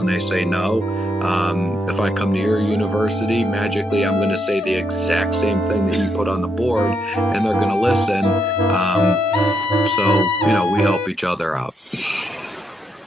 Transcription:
0.02 bass clarinet G2, tenor saxophone G3, clarinet E4, soprano saxophone C5
0.80 tenor saxophone G3, clarinet E4, soprano saxophone A#4
1.56 clarinet D4
1.94 soprano saxophone C5
2.34 tenor saxophone A3, clarinet C#4, soprano saxophone C#5
2.76 soprano saxophone G5
3.90 tenor saxophone A3, clarinet C#4, soprano saxophone E5
4.63 bass clarinet F2, tenor saxophone A3, clarinet D4, soprano saxophone D5
5.34 soprano saxophone C5
6.76 bass clarinet G2, tenor saxophone A#3, clarinet E4, soprano saxophone A#4
7.15 bass clarinet G2, tenor saxophone A#3, clarinet E4, soprano saxophone G5
7.51 bass clarinet G2, tenor saxophone A#3, clarinet E4
7.87 bass clarinet G2, tenor saxophone A#3, clarinet E4
8.22 bass clarinet G2, tenor saxophone A#3, clarinet E4, soprano saxophone E5
8.58 bass clarinet G2, tenor saxophone A#3, clarinet E4
8.95 bass clarinet G#2, tenor saxophone D4, clarinet E4, soprano saxophone E5
9.34 bass clarinet G#2, tenor saxophone D4, clarinet E4, soprano saxophone B5
9.70 bass clarinet G#2, tenor saxophone D4, clarinet E4
10.05 bass clarinet G#2, tenor saxophone D4, clarinet E4
10.41 bass clarinet G#2, tenor saxophone D4, clarinet E4, soprano saxophone G#5
10.76 bass clarinet G#2, tenor saxophone D4, clarinet E4, soprano saxophone B4

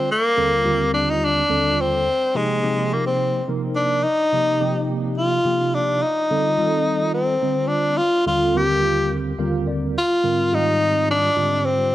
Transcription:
0.11 tenor saxophone A#3
0.37 tine electric piano D#2 D3 G3 C4 F4 A4
0.65 tine electric piano D#2 D3 G3 C4 F4 G4
0.94 tenor saxophone D4
1.10 tenor saxophone D#4
1.25 tenor saxophone D4
1.49 tine electric piano D#2 D3 G3 C4 F4 A4
1.81 tenor saxophone C4
2.34 tine electric piano C3 F3 A#3 D#4 G4, tenor saxophone G#3
2.63 tine electric piano C3 F3 A#3 D#4 G4
2.93 tenor saxophone A#3
3.06 tenor saxophone C4
3.48 tine electric piano C3 F3 A#3 D#4 A#4
3.75 tenor saxophone D4
4.03 tenor saxophone D#4
4.33 tine electric piano C3 F3 A#3 D#4 G4
4.60 tine electric piano C3 F3 A#3 D#4 G4
5.17 tenor saxophone F4
5.45 tine electric piano C3 F3 A#3 D#4 G4
5.74 tenor saxophone D4
6.02 tenor saxophone D#4
6.30 tine electric piano D3 G3 C4 F4 A4
6.58 tine electric piano D#3 G3 C4 F4 A4
7.14 tenor saxophone C4
7.42 tine electric piano D3 G3 C4 F4 C5
7.68 tenor saxophone D4
7.97 tenor saxophone F4
8.26 tine electric piano D#2 D3 G3 C4 F4 A4, tenor saxophone F4
8.54 tine electric piano D#2 D3 G3 C4 F4 A#4, tenor saxophone G4
9.38 tine electric piano D#2 D3 G3 C4 F4 A#4 F5
9.67 tine electric piano D5
9.98 tenor saxophone F4
10.23 tine electric piano G#2 D3 G3 C4 F4 A#4
10.52 tine electric piano G#2 D#3 G3 C4 F4 G4, tenor saxophone D#4
11.11 tenor saxophone D4
11.36 tine electric piano G#2 D3 G3 C4 F4 G4
11.65 tenor saxophone C4

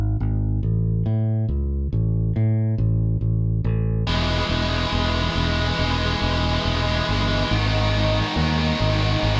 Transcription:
Already playing: fingered electric bass G#1
0.20 fingered electric bass G#1
0.63 fingered electric bass A1
1.06 fingered electric bass A2
1.49 fingered electric bass C#2
1.93 fingered electric bass A1
2.36 fingered electric bass A2
2.78 fingered electric bass A1
3.21 fingered electric bass A1
3.64 fingered electric bass A1
4.07 fingered electric bass E1, distorted electric guitar E3 G#3
4.13 distorted electric guitar E3 G#3
4.22 distorted electric guitar E3 G#3
4.30 distorted electric guitar E3 G#3
4.38 distorted electric guitar E3 G#3
4.45 distorted electric guitar E3 G#3
4.49 fingered electric bass E1, distorted electric guitar E3
4.54 distorted electric guitar G#3
4.61 distorted electric guitar E3 G#3
4.68 distorted electric guitar E3 G#3
4.75 distorted electric guitar E3 G#3
4.84 distorted electric guitar E3 G#3
4.91 fingered electric bass E1, distorted electric guitar E3 G#3
4.99 distorted electric guitar E3 G#3
5.06 distorted electric guitar E3 G#3
5.14 distorted electric guitar E3 G#3
5.22 distorted electric guitar E3 G#3
5.29 distorted electric guitar E3 G#3
5.35 fingered electric bass E1, distorted electric guitar E3 G#3
5.44 distorted electric guitar E3 G#3
5.52 distorted electric guitar E3 G#3
5.60 distorted electric guitar E3 G#3
5.67 distorted electric guitar E3 G#3
5.74 distorted electric guitar E3 G#3
5.79 fingered electric bass E1, distorted electric guitar E3
5.83 distorted electric guitar G#3
5.89 distorted electric guitar E3 G#3
5.98 distorted electric guitar E3 G#3
6.05 distorted electric guitar E3 G#3
6.13 distorted electric guitar E3 G#3
6.21 fingered electric bass E1, distorted electric guitar E3 G#3
6.28 distorted electric guitar E3 G#3
6.36 distorted electric guitar E3 G#3
6.43 distorted electric guitar E3 G#3
6.51 distorted electric guitar E3 G#3
6.58 distorted electric guitar E3 G#3
6.65 fingered electric bass E1, distorted electric guitar E3 G#3
6.74 distorted electric guitar E3 G#3
6.82 distorted electric guitar E3 G#3
6.89 distorted electric guitar E3 G#3
6.96 distorted electric guitar E3 G#3
7.04 distorted electric guitar E3 G#3
7.09 fingered electric bass G1, distorted electric guitar E3 G#3
7.20 distorted electric guitar E3 G#3
7.28 distorted electric guitar E3 G#3
7.35 distorted electric guitar E3 G#3
7.42 distorted electric guitar E3 G#3
7.51 fingered electric bass G#1, distorted electric guitar G#2 D#3
7.59 distorted electric guitar G#2 D#3
7.66 distorted electric guitar G#2 D#3
7.74 distorted electric guitar G#2 D#3
7.80 distorted electric guitar G#2 D#3
7.89 distorted electric guitar G#2 D#3
7.97 distorted electric guitar G#2 D#3
8.03 distorted electric guitar G#2 D#3
8.12 distorted electric guitar G#2 D#3
8.19 distorted electric guitar G#2 D#3
8.26 distorted electric guitar G#2 D#3
8.35 fingered electric bass D#2, distorted electric guitar G#2 D#3
8.42 distorted electric guitar G#2 D#3
8.49 distorted electric guitar G#2 D#3
8.58 distorted electric guitar G#2 D#3
8.66 distorted electric guitar G#2 D#3
8.72 distorted electric guitar G#2 D#3
8.80 fingered electric bass G#1, distorted electric guitar G#2 D#3
8.87 distorted electric guitar G#2 D#3
8.95 distorted electric guitar G#2 D#3
9.03 distorted electric guitar G#2 D#3
9.11 distorted electric guitar G#2 D#3
9.18 distorted electric guitar G#2 D#3
9.23 fingered electric bass G#1, distorted electric guitar G#2 D#3
9.33 distorted electric guitar G#2 D#3

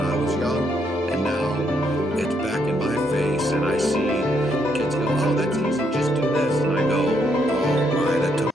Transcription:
Already playing: bassoon F2, string section F4 D5, grand piano D5
0.00 grand piano D3, marimba C4
0.12 marimba D4, grand piano C5
0.27 grand piano G3 A4
0.41 grand piano A3, marimba G4
0.55 marimba C4, grand piano D5
0.69 marimba E4, grand piano F5
0.84 grand piano A4
1.11 grand piano C3 E5, marimba D4
1.25 marimba C4, grand piano C5
1.40 grand piano D3 A4
1.55 marimba E4
1.68 grand piano D3 D5, marimba C4
1.82 marimba D4, grand piano C5
1.96 grand piano G3 A4
2.11 grand piano A3, marimba G4
2.25 marimba C4, grand piano D5
2.39 marimba E4, grand piano F5
2.53 bassoon D2, grand piano D3 A4, string section F4 C5
2.81 grand piano C3 D5, marimba D4
2.96 marimba C4, grand piano B4
3.11 grand piano D3 A4
3.24 marimba E4
3.38 grand piano D3 C5, marimba C4
3.52 marimba D4, grand piano B4
3.66 grand piano G3 A4
3.81 grand piano A3, marimba G4
3.94 marimba C4, grand piano C5
4.09 marimba E4, grand piano E5
4.22 grand piano D3 A4
4.51 grand piano C3 D5, marimba D4
4.65 marimba C4, grand piano B4
4.80 grand piano D3 A4
4.94 marimba E4
5.07 grand piano D3 C5, marimba C4
5.22 marimba D4, grand piano B4
5.37 grand piano G3 A4
5.51 grand piano A3, marimba G4
5.64 marimba C4, grand piano C5
5.79 marimba E4, grand piano E5
5.93 bassoon C2, grand piano D3 A4, string section E4 C5
6.08 marimba B4
6.22 grand piano C3 D5, marimba D4
6.35 marimba C4, grand piano B4
6.49 grand piano D3 A4
6.64 marimba E4
6.77 grand piano D3 C5, marimba C4
6.92 marimba D4, grand piano B4
7.06 grand piano A3 A4
7.21 grand piano B3, marimba A4
7.34 marimba C4, grand piano C5
7.48 marimba E4, grand piano E5
7.63 grand piano D3 A4
7.78 marimba B4
7.91 grand piano C3 D5, marimba D4
8.06 marimba C4, grand piano B4
8.19 grand piano D3 A4
8.34 marimba E4
8.47 grand piano C5

